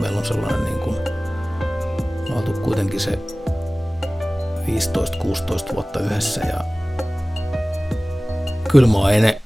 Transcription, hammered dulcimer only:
Already playing: D3 G3 B3 D4
0.14 G3
0.32 D3
0.51 E3
0.88 G3
1.06 A3
1.25 C4
1.43 A3
1.62 G3
1.80 E3
1.99 E3
2.36 E3
2.54 A3
2.72 E3
2.91 G4
3.10 C4
3.28 E3
3.47 D3
3.84 G4
4.02 G3
4.21 B3
4.39 G3
4.58 E3
4.76 D3
4.95 D3
5.32 G4
5.50 G3
5.69 B3
5.87 G3
6.06 E3
6.24 D3
6.43 D#3
6.80 D#5
6.99 B3
7.17 D#4
7.36 B3
7.55 F#3
7.73 D#3
7.92 D#3
8.29 D#5
8.47 B3
8.65 D#4
8.84 B3
9.03 F#3
9.21 D#3

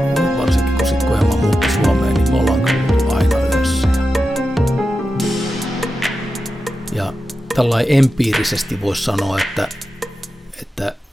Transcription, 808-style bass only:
Already playing: C#3
0.16 F3
0.48 C2
1.21 C#2
1.42 G#2
1.53 C#2
1.74 C#3
1.84 C2
2.16 C2
2.58 C3
2.89 C2
3.21 C2
3.63 E2
3.73 C2
3.84 C2
4.15 C#2
4.57 C3

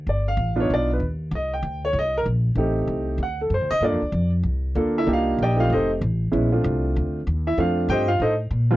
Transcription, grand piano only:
0.09 D5
0.28 F5
0.56 B3 D4 D#4 F4
0.60 C#5
0.74 D5
0.93 B4
1.35 D#5
1.54 G5
1.85 C#5
1.99 D#5
2.17 A#4
2.57 A3 C4 D#4 G4
3.23 F#5
3.41 A4
3.54 C5
3.71 D#5
3.82 A#3 D4 F4 A4 D5
4.75 A#3 D4 F4 A4
4.98 E4 E5
5.06 A#3 D4 D#4 G4
5.13 F4 F5
5.42 G4 D5 D#5 G5
5.56 A3 C4 D#4 F4 G4 F5
5.72 D#4 A4 C5 D#5
6.32 G#3 B3 C#4 E4
6.52 A3 C4 D4 F4
7.47 E4 E5
7.58 A3 C4 D4 F4 F5
7.90 G4 C5 D#5 G5
8.08 F4 F5
8.22 D#4 A4 C5 D#5
8.71 D#2 G3 A#3 C4 F4

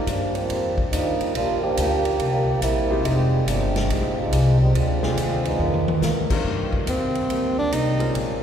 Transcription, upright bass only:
0.06 G2
0.49 F2
0.92 D#2
1.20 muted upright bass stroke
1.34 A#1
1.77 D2
2.19 C2
2.61 A#1
3.03 F1
3.46 G1
3.88 A#1
4.31 C2
4.74 D2
5.16 D#2
5.59 F2
6.01 G#2
6.44 G2
6.86 D#2
7.29 D2
7.71 C2
8.14 A#1

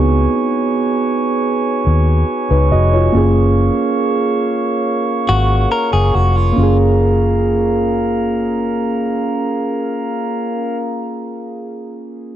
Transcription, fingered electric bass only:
Already playing: C#2
1.87 D#2
2.51 C#2
2.72 F1
3.15 F#1
5.29 G#1
5.93 F#1
6.15 F1
6.58 F#1

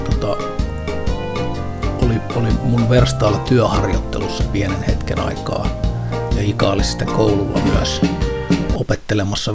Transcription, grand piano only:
0.13 G#2
0.41 C4 D#4 G#4 C5
0.88 C4 D#4 G#4 A#4
1.08 G2
1.36 D4 F4 G4 B4
1.83 D4 F4 G4 D5
2.04 G2
2.32 C4 D#4 G4 C5
2.79 C4 D#4 G4 D5
2.98 C3
3.27 C4 E4 G4 A#4
3.74 C4 E4 G4 A#4
3.94 A2
4.22 C4 F4 A4 C5
4.42 D#4
4.69 A4 F5
5.15 C4 D#4 G#4 C5
5.36 A#4 G5
5.65 G4 D#5
5.83 A#2
6.11 A#3 D#4 G4 A#4
6.58 A#3 D#4 G4 C5
6.79 A#2
7.06 A#3 D4 F4 A#4
7.53 A#3 D4 F4 A#4
7.74 D#3
8.02 D4 D#4 G4 A#4
8.50 D4 D#4 G4 A#4
8.59 D4 D#4 G4 C5
8.69 D#3

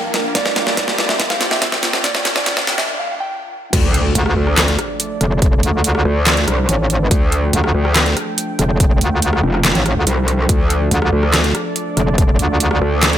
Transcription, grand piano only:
0.35 D5
0.67 D5
1.09 E5
1.30 F5
1.51 E5
2.04 D5
2.36 D5
2.78 E5
2.99 F5
3.20 G5

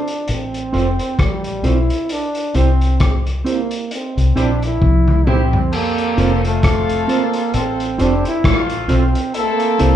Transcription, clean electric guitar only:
0.72 C4 F4 A4 C5
1.63 C4 F4 A4 C5
2.54 C4 E4 G4 C5
3.44 C4 E4 G4 C5
4.36 C4 E4 G4 C5
5.27 C4 E4 G4 C5
6.17 C4 F4 A4 C5
7.08 C4 F4 A4 C5
7.98 C4 F4 A4 C5
8.88 C4 F4 A4 C5
9.79 C4 E4 G4 C5

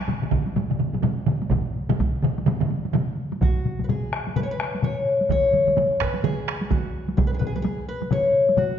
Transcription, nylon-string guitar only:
3.42 F#4
3.84 B4
3.89 G#4
4.36 B4
4.43 C#5
4.51 B4
4.84 C#5
5.32 C#5
6.01 B4
6.24 G#4
6.71 F#4
7.17 G#4
7.27 B4
7.34 G#4
7.39 B4
7.47 G#4
7.56 B4
7.62 G#4
7.88 B4
8.13 C#5
8.58 F#4

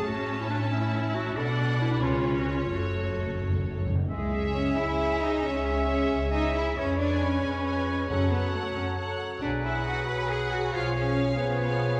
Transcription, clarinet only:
0.07 F#4
0.41 E4
0.49 D4
0.71 C#4
1.14 F#4
1.37 A4
1.81 E4
2.03 F4
2.39 F#4
2.50 F4
2.75 F#4
4.10 G#4
4.54 C#5
4.77 E5
5.22 D#5
5.44 C#5
5.88 C#5
6.31 D#5
6.54 E5
6.76 C#5
6.98 D5
7.20 C#5
8.10 C#5
8.32 B4
8.54 A4
8.77 C#5
9.43 D5
9.66 E5
9.88 F#5
10.07 B5
10.29 G#5
10.50 F#5
10.73 F5
10.94 C#5
11.37 B4

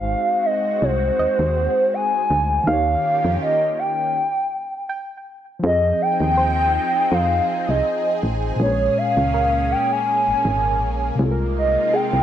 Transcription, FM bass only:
Already playing: G#1
0.82 C2
1.19 D#2
1.39 D#2
2.30 D2
2.68 D#2
3.25 F2
5.64 F2
6.20 D#2
7.12 F2
7.69 C2
8.23 A1
8.60 A#1
9.17 C#2
10.28 G#1
10.45 G#1
10.82 A#1
11.19 C2
12.13 C2

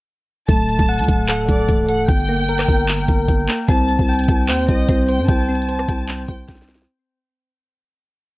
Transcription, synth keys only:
0.48 A3
0.89 F#5
1.29 A4
1.69 A3
1.89 A4
2.08 G5
2.29 A#3
2.49 A#4
2.68 G5
3.09 A#4
3.28 G5
3.48 A#3
3.68 C4
4.09 G5
4.49 C5
4.89 C4
5.09 C5
5.29 G5
5.48 C4
5.68 C5
5.88 G5
6.28 C5
6.48 G5
6.69 C4

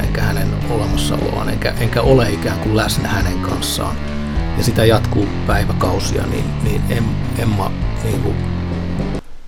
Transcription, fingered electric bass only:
0.03 G#1
0.62 D2
1.18 G#1
1.77 B1
2.05 E2
2.64 G#1
2.91 D2
3.20 F#2
3.50 D2
4.36 E2
4.65 B0
5.22 F1
5.80 B0
6.38 D1
6.66 G1
7.24 B0
7.53 F#1
7.81 A1
8.11 F1
8.97 G1

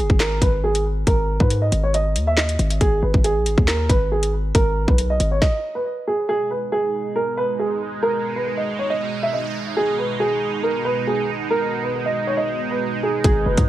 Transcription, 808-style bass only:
0.10 G#1
0.42 G#1
1.07 G#1
1.40 G#2
1.72 G#1
2.16 D#2
2.59 G#1
2.81 G#1
3.03 G#1
3.14 G#1
3.36 A#1
3.46 G#1
3.58 D#2
3.89 G#1
4.55 G#1
4.88 B1
5.20 G#1
13.24 G#1
13.46 F#1
13.58 G#2

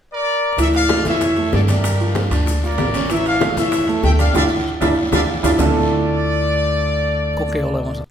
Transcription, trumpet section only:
0.13 A#4 D5
0.61 A4 E5
0.75 D5 F5
1.08 C#5 E5
1.54 A4 D5
1.69 G4 A#4
2.65 A#4 D5
3.12 C#5 E5
3.28 D5 F5
3.59 C#5 E5
4.05 E5 G5
4.21 D5 F5
4.36 D5 E5 F5
4.80 D5 E5 F5
5.13 D5 E5 F5
5.43 D5 E5 F5
5.60 D5

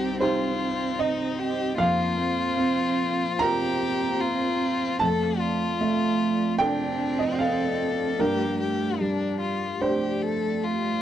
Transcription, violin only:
Already playing: G4
0.21 F4
0.99 D#4
1.39 G4
1.77 F4
3.41 G4
4.20 F4
5.01 A4
5.39 F4
6.60 D4
7.39 A4
8.20 G4
8.59 G4
9.00 D4
9.39 F4
9.81 G4
10.22 A4
10.63 F4

